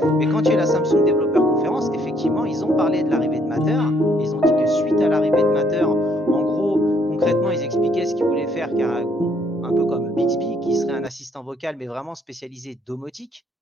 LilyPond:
\new Staff \with { instrumentName = "Upright piano" } { \time 4/4 \key bes \minor \tempo 4 = 65 << { bes'8 c''16 bes'16 aes'8 ges'2~ ges'8 | r4 ees''4 c''2 | c''4 bes'2 r4 | } \\ { ees8 <bes ees'>8 <des' ees'>8 <bes ees'>8 bes8 <bes ees'>8 <des' ees'>8 <bes ees'>8 | ees8 <aes ees'>8 <c' ees'>8 <aes ees'>8 aes8 <aes ees'>8 <c' ees'>8 <aes ees'>8 | bes,8 <aes f'>8 <des' f'>8 <aes f'>8 f8 <aes f'>8 <des' f'>8 <aes f'>8 | } >> }